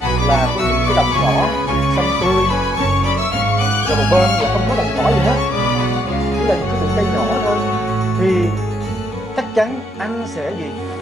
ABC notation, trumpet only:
X:1
M:4/4
L:1/16
Q:1/4=109
K:F#m
V:1 name="Trumpet"
B d c d e2 d2 c2 B2 c2 d2 | c2 B2 c2 d e ^e2 f2 g2 e2 | F2 G2 A2 B c d2 F2 ^E2 G2 | F12- F2 G2 |
A2 B A3 G2 F2 A2 G2 F2 |]